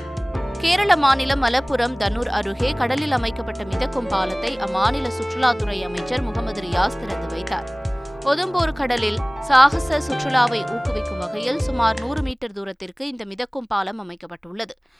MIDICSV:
0, 0, Header, 1, 6, 480
1, 0, Start_track
1, 0, Key_signature, -1, "major"
1, 0, Tempo, 750000
1, 465, Time_signature, 4, 2, 24, 8
1, 7879, End_track
2, 0, Start_track
2, 0, Title_t, "Alto saxophone"
2, 0, Program_c, 0, 65
2, 2593, Note_on_c, 0, 73, 74
2, 2635, Note_on_c, 0, 74, 110
2, 2644, Note_off_c, 0, 73, 0
2, 2876, Note_on_c, 0, 72, 99
2, 2885, Note_off_c, 0, 74, 0
2, 3116, Note_on_c, 0, 69, 100
2, 3126, Note_off_c, 0, 72, 0
2, 3595, Note_on_c, 0, 68, 88
2, 3604, Note_off_c, 0, 69, 0
2, 4070, Note_off_c, 0, 68, 0
2, 6476, Note_on_c, 0, 79, 115
2, 6712, Note_on_c, 0, 77, 104
2, 6722, Note_off_c, 0, 79, 0
2, 6948, Note_off_c, 0, 77, 0
2, 6952, Note_on_c, 0, 74, 98
2, 7201, Note_on_c, 0, 76, 83
2, 7210, Note_off_c, 0, 74, 0
2, 7264, Note_on_c, 0, 74, 82
2, 7274, Note_off_c, 0, 76, 0
2, 7325, Note_on_c, 0, 72, 78
2, 7335, Note_off_c, 0, 74, 0
2, 7378, Note_on_c, 0, 74, 80
2, 7388, Note_off_c, 0, 72, 0
2, 7428, Note_off_c, 0, 74, 0
2, 7432, Note_on_c, 0, 72, 91
2, 7879, Note_off_c, 0, 72, 0
2, 7879, End_track
3, 0, Start_track
3, 0, Title_t, "Grand piano"
3, 0, Program_c, 1, 0
3, 0, Control_c, 1, 64, 127
3, 0, Note_on_c, 1, 50, 78
3, 0, Note_on_c, 1, 57, 74
3, 0, Note_on_c, 1, 64, 74
3, 0, Note_on_c, 1, 65, 74
3, 0, Note_on_c, 1, 72, 87
3, 208, Note_off_c, 1, 50, 0
3, 210, Note_off_c, 1, 57, 0
3, 212, Note_off_c, 1, 64, 0
3, 214, Note_off_c, 1, 65, 0
3, 215, Note_off_c, 1, 72, 0
3, 218, Note_on_c, 1, 48, 87
3, 221, Note_on_c, 1, 55, 76
3, 224, Note_on_c, 1, 58, 78
3, 227, Note_on_c, 1, 64, 75
3, 230, Note_on_c, 1, 69, 77
3, 232, Note_on_c, 1, 74, 89
3, 233, Control_c, 1, 64, 0
3, 332, Control_c, 1, 64, 127
3, 993, Note_off_c, 1, 48, 0
3, 995, Note_off_c, 1, 55, 0
3, 996, Note_off_c, 1, 58, 0
3, 998, Note_off_c, 1, 64, 0
3, 999, Note_off_c, 1, 69, 0
3, 1000, Note_off_c, 1, 74, 0
3, 1661, Note_on_c, 1, 48, 82
3, 1663, Note_on_c, 1, 55, 77
3, 1667, Note_on_c, 1, 58, 71
3, 1671, Note_on_c, 1, 64, 69
3, 1673, Note_on_c, 1, 69, 71
3, 1676, Note_on_c, 1, 76, 86
3, 2129, Note_off_c, 1, 48, 0
3, 2130, Note_off_c, 1, 55, 0
3, 2132, Note_off_c, 1, 58, 0
3, 2134, Note_off_c, 1, 64, 0
3, 2135, Note_off_c, 1, 69, 0
3, 2136, Note_off_c, 1, 76, 0
3, 2381, Note_on_c, 1, 53, 85
3, 2385, Note_on_c, 1, 60, 73
3, 2388, Note_on_c, 1, 64, 79
3, 2392, Control_c, 1, 64, 0
3, 2392, Note_on_c, 1, 67, 77
3, 2396, Note_on_c, 1, 69, 94
3, 2496, Control_c, 1, 64, 127
3, 2545, Note_off_c, 1, 53, 0
3, 2547, Note_off_c, 1, 60, 0
3, 2548, Note_off_c, 1, 64, 0
3, 2550, Note_off_c, 1, 67, 0
3, 2552, Note_off_c, 1, 69, 0
3, 2620, Note_on_c, 1, 53, 73
3, 2624, Note_on_c, 1, 60, 66
3, 2627, Note_on_c, 1, 64, 65
3, 2631, Note_on_c, 1, 67, 65
3, 2635, Note_on_c, 1, 72, 77
3, 3250, Note_off_c, 1, 53, 0
3, 3252, Note_off_c, 1, 60, 0
3, 3254, Note_off_c, 1, 64, 0
3, 3256, Note_off_c, 1, 67, 0
3, 3257, Note_off_c, 1, 72, 0
3, 3821, Note_on_c, 1, 52, 77
3, 3824, Note_on_c, 1, 62, 75
3, 3828, Note_on_c, 1, 66, 72
3, 3831, Note_on_c, 1, 68, 72
3, 3834, Control_c, 1, 64, 0
3, 3835, Note_on_c, 1, 73, 85
3, 3956, Control_c, 1, 64, 127
3, 4019, Note_off_c, 1, 52, 0
3, 4020, Note_off_c, 1, 62, 0
3, 4022, Note_off_c, 1, 66, 0
3, 4024, Note_off_c, 1, 68, 0
3, 4026, Note_off_c, 1, 73, 0
3, 4060, Note_on_c, 1, 52, 63
3, 4064, Note_on_c, 1, 62, 62
3, 4068, Note_on_c, 1, 66, 57
3, 4072, Note_on_c, 1, 68, 59
3, 4076, Note_on_c, 1, 73, 72
3, 4224, Note_off_c, 1, 52, 0
3, 4226, Note_off_c, 1, 62, 0
3, 4228, Note_off_c, 1, 66, 0
3, 4230, Note_off_c, 1, 68, 0
3, 4232, Note_off_c, 1, 73, 0
3, 4300, Note_on_c, 1, 52, 85
3, 4303, Note_on_c, 1, 64, 81
3, 4306, Note_on_c, 1, 67, 83
3, 4309, Note_on_c, 1, 69, 83
3, 4313, Control_c, 1, 64, 0
3, 4313, Note_on_c, 1, 70, 75
3, 4315, Note_on_c, 1, 73, 99
3, 4428, Control_c, 1, 64, 127
3, 4464, Note_off_c, 1, 52, 0
3, 4466, Note_off_c, 1, 64, 0
3, 4467, Note_off_c, 1, 67, 0
3, 4469, Note_off_c, 1, 69, 0
3, 4470, Note_off_c, 1, 70, 0
3, 4472, Note_off_c, 1, 73, 0
3, 4539, Note_on_c, 1, 52, 87
3, 4543, Note_on_c, 1, 64, 79
3, 4545, Note_on_c, 1, 67, 77
3, 4548, Note_on_c, 1, 69, 77
3, 4551, Note_on_c, 1, 70, 80
3, 4554, Note_on_c, 1, 76, 90
3, 5169, Note_off_c, 1, 52, 0
3, 5171, Note_off_c, 1, 64, 0
3, 5172, Note_off_c, 1, 67, 0
3, 5174, Note_off_c, 1, 69, 0
3, 5176, Note_off_c, 1, 70, 0
3, 5177, Note_off_c, 1, 76, 0
3, 5749, Note_on_c, 1, 88, 67
3, 5753, Note_on_c, 1, 82, 56
3, 5870, Note_off_c, 1, 88, 0
3, 5872, Note_off_c, 1, 82, 0
3, 5880, Note_on_c, 1, 85, 67
3, 5883, Note_on_c, 1, 79, 59
3, 5982, Note_off_c, 1, 85, 0
3, 5984, Note_off_c, 1, 79, 0
3, 5990, Note_on_c, 1, 81, 70
3, 5993, Note_on_c, 1, 76, 59
3, 6111, Note_off_c, 1, 81, 0
3, 6112, Note_off_c, 1, 76, 0
3, 6119, Note_on_c, 1, 79, 66
3, 6122, Note_on_c, 1, 73, 53
3, 6221, Note_on_c, 1, 50, 85
3, 6225, Note_on_c, 1, 57, 81
3, 6228, Note_on_c, 1, 64, 80
3, 6232, Note_on_c, 1, 65, 83
3, 6233, Control_c, 1, 64, 0
3, 6235, Note_on_c, 1, 72, 100
3, 6331, Control_c, 1, 64, 127
3, 6345, Note_off_c, 1, 79, 0
3, 6346, Note_off_c, 1, 73, 0
3, 6385, Note_off_c, 1, 50, 0
3, 6387, Note_off_c, 1, 57, 0
3, 6388, Note_off_c, 1, 64, 0
3, 6390, Note_off_c, 1, 65, 0
3, 6392, Note_off_c, 1, 72, 0
3, 6462, Note_on_c, 1, 50, 75
3, 6465, Note_on_c, 1, 57, 67
3, 6470, Note_on_c, 1, 62, 70
3, 6474, Note_on_c, 1, 65, 72
3, 6477, Note_on_c, 1, 72, 83
3, 7091, Note_off_c, 1, 50, 0
3, 7093, Note_off_c, 1, 57, 0
3, 7095, Note_off_c, 1, 62, 0
3, 7097, Note_off_c, 1, 65, 0
3, 7098, Note_off_c, 1, 72, 0
3, 7879, End_track
4, 0, Start_track
4, 0, Title_t, "Analog synth pad"
4, 0, Program_c, 2, 89
4, 0, Note_on_c, 2, 48, 80
4, 0, Note_on_c, 2, 53, 70
4, 0, Note_on_c, 2, 76, 82
4, 208, Note_off_c, 2, 48, 0
4, 208, Note_off_c, 2, 53, 0
4, 224, Note_on_c, 2, 50, 77
4, 224, Note_on_c, 2, 58, 69
4, 224, Note_on_c, 2, 69, 74
4, 2359, Note_off_c, 2, 76, 0
4, 2363, Note_off_c, 2, 50, 0
4, 2363, Note_off_c, 2, 58, 0
4, 2363, Note_off_c, 2, 69, 0
4, 2384, Note_on_c, 2, 53, 82
4, 2384, Note_on_c, 2, 57, 70
4, 2384, Note_on_c, 2, 64, 77
4, 3810, Note_off_c, 2, 53, 0
4, 3810, Note_off_c, 2, 57, 0
4, 3810, Note_off_c, 2, 64, 0
4, 3824, Note_on_c, 2, 50, 70
4, 3824, Note_on_c, 2, 56, 66
4, 3825, Note_on_c, 2, 61, 63
4, 3825, Note_on_c, 2, 66, 82
4, 4300, Note_off_c, 2, 50, 0
4, 4300, Note_off_c, 2, 56, 0
4, 4300, Note_off_c, 2, 61, 0
4, 4300, Note_off_c, 2, 66, 0
4, 4304, Note_on_c, 2, 49, 76
4, 4304, Note_on_c, 2, 67, 80
4, 4305, Note_on_c, 2, 58, 74
4, 6205, Note_off_c, 2, 49, 0
4, 6205, Note_off_c, 2, 67, 0
4, 6206, Note_off_c, 2, 58, 0
4, 6222, Note_on_c, 2, 62, 84
4, 6223, Note_on_c, 2, 48, 77
4, 6223, Note_on_c, 2, 53, 70
4, 7879, Note_off_c, 2, 48, 0
4, 7879, Note_off_c, 2, 53, 0
4, 7879, Note_off_c, 2, 62, 0
4, 7879, End_track
5, 0, Start_track
5, 0, Title_t, "808-style bass"
5, 0, Program_c, 3, 38
5, 0, Note_on_c, 3, 38, 101
5, 99, Note_off_c, 3, 38, 0
5, 112, Note_on_c, 3, 36, 99
5, 680, Note_off_c, 3, 36, 0
5, 705, Note_on_c, 3, 36, 103
5, 829, Note_off_c, 3, 36, 0
5, 835, Note_on_c, 3, 36, 94
5, 1296, Note_off_c, 3, 36, 0
5, 1316, Note_on_c, 3, 36, 95
5, 1652, Note_off_c, 3, 36, 0
5, 1665, Note_on_c, 3, 43, 99
5, 1895, Note_off_c, 3, 43, 0
5, 1904, Note_on_c, 3, 43, 103
5, 2029, Note_off_c, 3, 43, 0
5, 2033, Note_on_c, 3, 36, 96
5, 2370, Note_off_c, 3, 36, 0
5, 2385, Note_on_c, 3, 29, 100
5, 2615, Note_off_c, 3, 29, 0
5, 2625, Note_on_c, 3, 29, 103
5, 3086, Note_off_c, 3, 29, 0
5, 3105, Note_on_c, 3, 41, 98
5, 3566, Note_off_c, 3, 41, 0
5, 3585, Note_on_c, 3, 28, 104
5, 3940, Note_off_c, 3, 28, 0
5, 3952, Note_on_c, 3, 28, 95
5, 4290, Note_off_c, 3, 28, 0
5, 4305, Note_on_c, 3, 28, 109
5, 4535, Note_off_c, 3, 28, 0
5, 4544, Note_on_c, 3, 34, 101
5, 5005, Note_off_c, 3, 34, 0
5, 5025, Note_on_c, 3, 28, 98
5, 5255, Note_off_c, 3, 28, 0
5, 5503, Note_on_c, 3, 28, 102
5, 5735, Note_off_c, 3, 28, 0
5, 5746, Note_on_c, 3, 40, 103
5, 5870, Note_off_c, 3, 40, 0
5, 5873, Note_on_c, 3, 28, 94
5, 6210, Note_off_c, 3, 28, 0
5, 6225, Note_on_c, 3, 38, 109
5, 6455, Note_off_c, 3, 38, 0
5, 6465, Note_on_c, 3, 50, 105
5, 6925, Note_off_c, 3, 50, 0
5, 6945, Note_on_c, 3, 38, 101
5, 7175, Note_off_c, 3, 38, 0
5, 7423, Note_on_c, 3, 38, 104
5, 7779, Note_off_c, 3, 38, 0
5, 7793, Note_on_c, 3, 38, 96
5, 7879, Note_off_c, 3, 38, 0
5, 7879, End_track
6, 0, Start_track
6, 0, Title_t, "Drums"
6, 108, Note_on_c, 9, 42, 45
6, 112, Note_on_c, 9, 36, 83
6, 172, Note_off_c, 9, 42, 0
6, 176, Note_off_c, 9, 36, 0
6, 225, Note_on_c, 9, 36, 90
6, 289, Note_off_c, 9, 36, 0
6, 352, Note_on_c, 9, 42, 53
6, 416, Note_off_c, 9, 42, 0
6, 463, Note_on_c, 9, 42, 72
6, 527, Note_off_c, 9, 42, 0
6, 592, Note_on_c, 9, 42, 47
6, 656, Note_off_c, 9, 42, 0
6, 705, Note_on_c, 9, 42, 55
6, 769, Note_off_c, 9, 42, 0
6, 832, Note_on_c, 9, 42, 42
6, 835, Note_on_c, 9, 36, 86
6, 896, Note_off_c, 9, 42, 0
6, 899, Note_off_c, 9, 36, 0
6, 944, Note_on_c, 9, 26, 112
6, 946, Note_on_c, 9, 42, 63
6, 1008, Note_off_c, 9, 26, 0
6, 1010, Note_off_c, 9, 42, 0
6, 1074, Note_on_c, 9, 42, 44
6, 1138, Note_off_c, 9, 42, 0
6, 1187, Note_on_c, 9, 42, 72
6, 1251, Note_off_c, 9, 42, 0
6, 1316, Note_on_c, 9, 36, 94
6, 1316, Note_on_c, 9, 42, 49
6, 1380, Note_off_c, 9, 36, 0
6, 1380, Note_off_c, 9, 42, 0
6, 1423, Note_on_c, 9, 42, 76
6, 1487, Note_off_c, 9, 42, 0
6, 1555, Note_on_c, 9, 42, 47
6, 1619, Note_off_c, 9, 42, 0
6, 1662, Note_on_c, 9, 42, 72
6, 1664, Note_on_c, 9, 36, 89
6, 1726, Note_off_c, 9, 42, 0
6, 1728, Note_off_c, 9, 36, 0
6, 1903, Note_on_c, 9, 42, 69
6, 1906, Note_on_c, 9, 26, 101
6, 1967, Note_off_c, 9, 42, 0
6, 1970, Note_off_c, 9, 26, 0
6, 2029, Note_on_c, 9, 42, 46
6, 2032, Note_on_c, 9, 36, 83
6, 2093, Note_off_c, 9, 42, 0
6, 2096, Note_off_c, 9, 36, 0
6, 2273, Note_on_c, 9, 42, 54
6, 2337, Note_off_c, 9, 42, 0
6, 2384, Note_on_c, 9, 42, 78
6, 2385, Note_on_c, 9, 36, 99
6, 2448, Note_off_c, 9, 42, 0
6, 2449, Note_off_c, 9, 36, 0
6, 2512, Note_on_c, 9, 42, 51
6, 2576, Note_off_c, 9, 42, 0
6, 2625, Note_on_c, 9, 42, 59
6, 2689, Note_off_c, 9, 42, 0
6, 2752, Note_on_c, 9, 42, 41
6, 2816, Note_off_c, 9, 42, 0
6, 2863, Note_on_c, 9, 26, 110
6, 2864, Note_on_c, 9, 42, 59
6, 2927, Note_off_c, 9, 26, 0
6, 2928, Note_off_c, 9, 42, 0
6, 2992, Note_on_c, 9, 42, 44
6, 3056, Note_off_c, 9, 42, 0
6, 3104, Note_on_c, 9, 42, 70
6, 3105, Note_on_c, 9, 36, 85
6, 3168, Note_off_c, 9, 42, 0
6, 3169, Note_off_c, 9, 36, 0
6, 3235, Note_on_c, 9, 42, 47
6, 3299, Note_off_c, 9, 42, 0
6, 3342, Note_on_c, 9, 42, 76
6, 3406, Note_off_c, 9, 42, 0
6, 3475, Note_on_c, 9, 42, 50
6, 3539, Note_off_c, 9, 42, 0
6, 3581, Note_on_c, 9, 42, 71
6, 3584, Note_on_c, 9, 36, 91
6, 3645, Note_off_c, 9, 42, 0
6, 3648, Note_off_c, 9, 36, 0
6, 3822, Note_on_c, 9, 42, 69
6, 3826, Note_on_c, 9, 26, 104
6, 3886, Note_off_c, 9, 42, 0
6, 3890, Note_off_c, 9, 26, 0
6, 3950, Note_on_c, 9, 42, 45
6, 3952, Note_on_c, 9, 36, 87
6, 4014, Note_off_c, 9, 42, 0
6, 4016, Note_off_c, 9, 36, 0
6, 4065, Note_on_c, 9, 36, 87
6, 4129, Note_off_c, 9, 36, 0
6, 4194, Note_on_c, 9, 42, 53
6, 4258, Note_off_c, 9, 42, 0
6, 4304, Note_on_c, 9, 36, 93
6, 4304, Note_on_c, 9, 42, 76
6, 4368, Note_off_c, 9, 36, 0
6, 4368, Note_off_c, 9, 42, 0
6, 4432, Note_on_c, 9, 42, 49
6, 4496, Note_off_c, 9, 42, 0
6, 4544, Note_on_c, 9, 42, 55
6, 4608, Note_off_c, 9, 42, 0
6, 4672, Note_on_c, 9, 42, 44
6, 4736, Note_off_c, 9, 42, 0
6, 4782, Note_on_c, 9, 26, 113
6, 4784, Note_on_c, 9, 42, 62
6, 4846, Note_off_c, 9, 26, 0
6, 4848, Note_off_c, 9, 42, 0
6, 4911, Note_on_c, 9, 42, 47
6, 4975, Note_off_c, 9, 42, 0
6, 5024, Note_on_c, 9, 42, 68
6, 5025, Note_on_c, 9, 36, 91
6, 5088, Note_off_c, 9, 42, 0
6, 5089, Note_off_c, 9, 36, 0
6, 5154, Note_on_c, 9, 42, 48
6, 5218, Note_off_c, 9, 42, 0
6, 5260, Note_on_c, 9, 42, 76
6, 5324, Note_off_c, 9, 42, 0
6, 5393, Note_on_c, 9, 42, 48
6, 5457, Note_off_c, 9, 42, 0
6, 5500, Note_on_c, 9, 42, 68
6, 5503, Note_on_c, 9, 36, 90
6, 5564, Note_off_c, 9, 42, 0
6, 5567, Note_off_c, 9, 36, 0
6, 5741, Note_on_c, 9, 42, 71
6, 5744, Note_on_c, 9, 26, 104
6, 5805, Note_off_c, 9, 42, 0
6, 5808, Note_off_c, 9, 26, 0
6, 5869, Note_on_c, 9, 42, 46
6, 5872, Note_on_c, 9, 36, 90
6, 5933, Note_off_c, 9, 42, 0
6, 5936, Note_off_c, 9, 36, 0
6, 6113, Note_on_c, 9, 42, 54
6, 6177, Note_off_c, 9, 42, 0
6, 6222, Note_on_c, 9, 42, 77
6, 6224, Note_on_c, 9, 36, 95
6, 6286, Note_off_c, 9, 42, 0
6, 6288, Note_off_c, 9, 36, 0
6, 6351, Note_on_c, 9, 42, 53
6, 6415, Note_off_c, 9, 42, 0
6, 6463, Note_on_c, 9, 42, 58
6, 6527, Note_off_c, 9, 42, 0
6, 6591, Note_on_c, 9, 42, 44
6, 6655, Note_off_c, 9, 42, 0
6, 6703, Note_on_c, 9, 26, 114
6, 6705, Note_on_c, 9, 42, 63
6, 6767, Note_off_c, 9, 26, 0
6, 6769, Note_off_c, 9, 42, 0
6, 6833, Note_on_c, 9, 42, 46
6, 6897, Note_off_c, 9, 42, 0
6, 6945, Note_on_c, 9, 36, 89
6, 6945, Note_on_c, 9, 42, 72
6, 7009, Note_off_c, 9, 36, 0
6, 7009, Note_off_c, 9, 42, 0
6, 7075, Note_on_c, 9, 42, 49
6, 7139, Note_off_c, 9, 42, 0
6, 7182, Note_on_c, 9, 42, 72
6, 7246, Note_off_c, 9, 42, 0
6, 7315, Note_on_c, 9, 42, 48
6, 7379, Note_off_c, 9, 42, 0
6, 7421, Note_on_c, 9, 42, 72
6, 7424, Note_on_c, 9, 36, 92
6, 7485, Note_off_c, 9, 42, 0
6, 7488, Note_off_c, 9, 36, 0
6, 7662, Note_on_c, 9, 42, 71
6, 7665, Note_on_c, 9, 26, 107
6, 7726, Note_off_c, 9, 42, 0
6, 7729, Note_off_c, 9, 26, 0
6, 7790, Note_on_c, 9, 42, 47
6, 7792, Note_on_c, 9, 36, 94
6, 7854, Note_off_c, 9, 42, 0
6, 7856, Note_off_c, 9, 36, 0
6, 7879, End_track
0, 0, End_of_file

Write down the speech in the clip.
கேரள மாநிலம் மலப்புரம் தனூர் அருகே கடலில் அமைக்கப்பட்ட மிதக்கும் பாலத்தை அம்மாநில சுற்றுலாத்துறை அமைச்சர் முகமது ரியாஸ் திறந்து வைத்தார். ஒதும்பூர் கடலில் சாகச சுற்றுலாவை ஊக்குவிக்கும் வகையில் சுமார் நூறு மீட்டர் தூரத்திற்கு இந்த மிதக்கும் பாலம் அமைக்கப்பட்டுள்ளது.